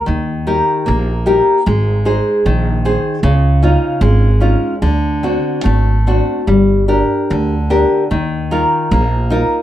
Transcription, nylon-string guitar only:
\new Staff \with { instrumentName = "Nylon-string guitar" } { \time 2/4 \key ees \major \tempo 4 = 75 ees8 <ees' g' bes'>8 bes8 <ees' g' bes'>8 | aes8 <ees' aes' c''>8 ees8 <ees' aes' c''>8 | des8 <des' ees' f'>8 aes8 <des' ees' f'>8 | d8 <c' d' fis'>8 a8 <c' d' fis'>8 |
g8 <d' g' bes'>8 d8 <d' g' bes'>8 | ees8 <ees' f' bes'>8 bes8 <ees' f' bes'>8 | }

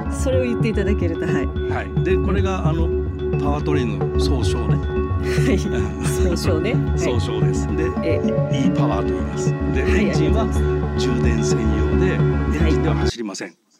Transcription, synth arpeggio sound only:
\new Staff \with { instrumentName = "Synth arpeggio sound" } { \clef bass \time 4/4 \key d \major \tempo 4 = 110 d,16 d,16 fis,16 r16 d16 d,16 d,16 fis,16 r16 d16 d,16 d,16 fis,16 r16 d16 d,16 | d,16 fis,16 r16 d16 d,16 d,16 fis,16 r16 d16 d,16 d,16 fis,16 r16 d16 d,16 d,16 | fis,16 r16 d16 d,16 d,16 fis,16 r16 d16 d,16 d,16 fis,16 r16 d16 d,16 d,16 fis,16 | r16 d16 d,16 d,16 fis,16 r16 d16 d,16 d,16 fis,16 a16 g,16 a16 d16 cis16 fis16 |
d16 d,16 d,16 d,16 r16 d16 d,16 d,16 d,16 r16 d16 d,16 d,16 d,16 r16 d16 | d,16 d,16 d,16 r16 d16 d,16 d,16 d,16 r16 d16 d,16 d,16 d,16 r16 d16 d,16 | }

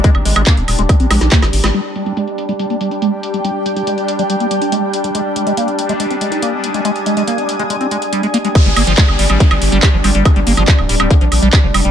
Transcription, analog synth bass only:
\new Staff \with { instrumentName = "Analog synth bass" } { \clef bass \time 4/4 \key g \phrygian \tempo 4 = 141 r16 aes,,16 aes,,16 aes,,16 r16 ees,,16 ees,,16 ees,,16 r16 bes,,16 bes,,16 bes,,16 r16 aes,,16 aes,,16 aes,,16 | r1 | r1 | r1 |
r1 | r16 g,,16 g,,16 g,,16 r16 g,,16 g,,16 aes,,16 r16 g,,16 g,,16 g,,16 r16 g,,16 g,,16 g,,16 | r16 g,,16 g,,16 g,,16 r16 d,,16 d,,16 d,,16 r16 bes,,16 bes,,16 bes,,16 r16 f,,16 f,,16 f,,16 | }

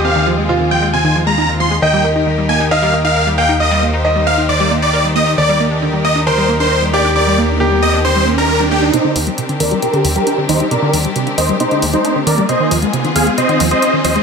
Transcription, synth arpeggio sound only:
\new Staff \with { instrumentName = "Synth arpeggio sound" } { \clef bass \time 4/4 \key c \minor \tempo 4 = 135 c16 ees16 f16 aes16 c16 ees16 f16 aes16 c16 ees16 f16 aes16 ees'16 ees16 f16 aes16 | ees16 g16 bes16 ees'16 ees16 g16 bes16 ees'16 ees16 g16 bes16 ees'16 bes'16 g16 bes16 ees'16 | ees16 g16 bes16 ees'16 ees16 g16 bes16 ees'16 ees16 g16 bes16 ees'16 bes'16 g16 bes16 ees'16 | d16 g16 bes16 d'16 d16 g16 bes16 d'16 d16 g16 bes16 d'16 bes'16 g16 bes16 d'16 |
d16 g16 bes16 d'16 d16 g16 bes16 d'16 d16 g16 bes16 d'16 bes'16 g16 bes16 d'16 | c16 d16 ees16 g16 c16 d16 ees16 g16 c16 d16 ees16 g16 d'16 d16 ees16 g16 | c16 d16 ees16 g16 c16 d16 ees16 g16 c16 d16 ees16 g16 d'16 d16 ees16 g16 | c16 ees16 f16 aes16 c16 ees16 f16 aes16 c16 ees16 f16 aes16 ees'16 ees16 f16 aes16 | }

